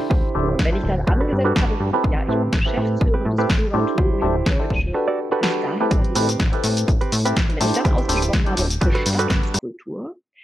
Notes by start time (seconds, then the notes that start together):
Already playing: D4 E4 G4 A4 C5
0.10 D2 E4 G4 C5, kick
0.34 D1 D4 E4 G4 A4 C5
0.59 D2, kick, snare
0.72 D4 E4 G4 A4 C5
0.83 D1
1.07 G1 D4 F#4 G4 A4 B4, muted clean electric guitar stroke, kick
1.21 G2 F#4 A4 B4
1.32 G2
1.44 D4 F#4 G4 A4 B4
1.55 G1 G3 D4 A4 B4, kick, snare
1.69 muted clean electric guitar stroke
1.80 G2, muted clean electric guitar stroke
1.93 C4 E4 G4 A4 B4
2.04 A1 C4 G4 B4, kick
2.28 A2 C4 E4 G4 A4 B4
2.53 A1, kick, snare
2.65 C4 E4 G4 A4 B4
2.77 A2
3.01 A1, muted clean electric guitar stroke, kick
3.14 C4 G4 B4
3.25 A2
3.38 C4 E4 G4 A4 B4
3.50 A1, kick, snare
3.62 muted clean electric guitar stroke
3.73 A2 D4 E4 G4 A4 C5, muted clean electric guitar stroke
3.98 D2 E4 G4 C5, kick
4.21 D1 D4 E4 G4 A4 C5
4.46 D2, kick, snare
4.59 D4 E4 G4 A4 C5
4.70 D1, kick
4.94 D4 F#4 G4 A4 B4, muted clean electric guitar stroke
5.08 F#4 A4 D5
5.31 D4 F#4 G4 A4 B4
5.43 G3 D4 F#4 A4 B4, snare
5.56 muted clean electric guitar stroke
5.67 muted clean electric guitar stroke
5.80 C4 E4 G4 A4 B4
5.91 A1 C4 G4 B4, kick, closed hi-hat, cabasa
6.04 closed hi-hat
6.15 A2 C4 E4 G4 A4 B4, open hi-hat, cabasa
6.29 closed hi-hat, cabasa
6.40 A1, kick, snare, closed hi-hat, cabasa
6.52 C4 E4 G4 A4 B4, closed hi-hat
6.64 A2, open hi-hat, cabasa
6.77 closed hi-hat, cabasa
6.88 A1, muted clean electric guitar stroke, kick, closed hi-hat, cabasa
7.01 C4 G4 B4, closed hi-hat
7.12 A2, open hi-hat, cabasa
7.25 C4 E4 G4 A4 B4, closed hi-hat, cabasa
7.36 A1, kick, snare, closed hi-hat, cabasa
7.49 muted clean electric guitar stroke, closed hi-hat
7.60 A2 D4 E4 G4 A4 C5, muted clean electric guitar stroke, open hi-hat, cabasa
7.74 closed hi-hat, cabasa
7.85 D2 E4 G4 C5, kick, closed hi-hat, cabasa
7.98 closed hi-hat
8.08 D1 D4 E4 G4 A4 C5, open hi-hat, cabasa
8.22 closed hi-hat, cabasa
8.33 D2, kick, snare, closed hi-hat, cabasa
8.46 D4 E4 G4 A4 C5, closed hi-hat
8.57 D1, open hi-hat, cabasa
8.70 closed hi-hat, cabasa
8.81 G1 D4 F#4 G4 A4 B4, muted clean electric guitar stroke, kick, closed hi-hat, cabasa
8.95 G2 F#4 A4 B4, closed hi-hat
9.06 G2, open hi-hat, cabasa
9.18 D4 F#4 G4 A4 B4, closed hi-hat, cabasa
9.29 G1 G3 D4 F#4 B4, kick, snare, closed hi-hat, cabasa
9.43 muted clean electric guitar stroke, closed hi-hat
9.54 G2, muted clean electric guitar stroke, cross-stick, open hi-hat, cabasa